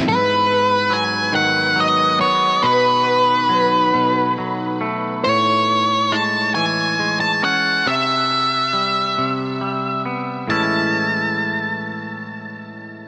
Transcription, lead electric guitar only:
X:1
M:6/8
L:1/16
Q:3/8=46
K:Alyd
V:1 name="Lead electric guitar"
B4 g2 f2 d2 c2 | B8 z4 | c4 a2 g3 a f2 | e8- e2 z2 |
a12 |]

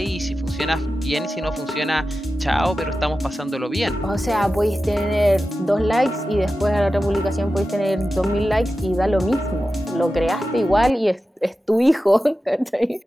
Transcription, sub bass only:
X:1
M:4/4
L:1/8
Q:"Swing 16ths" 1/4=110
K:Cblyd
V:1 name="Sub bass" clef=bass
=B,,,4 z ^F,,, z F,,, | =B,,,4 z2 ^F,,, F,,, | E,,4 z D,, z D,, | E,,4 z B,,,3 |
=B,,,4 z ^F,,, z F,,, |]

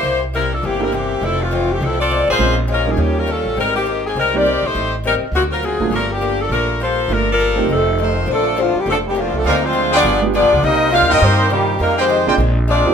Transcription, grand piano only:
X:1
M:4/4
L:1/8
Q:"Swing" 1/4=204
K:Fmix
V:1 name="Grand piano"
z4 z [B,D=EG] z2 | z8 | [_A,C_DF] z2 [G,B,DE]3 z2 | z4 z [G,B,CE] z2 |
z6 z [A,^A,D^E] | z8 | [A,B,DF] z2 [A,CEG] z4 | [K:Bb] z8 |
z4 z [_A,=B,DFG] z2 | z8 | z3 [B,CDF_A] z3 [B,CEFG] |]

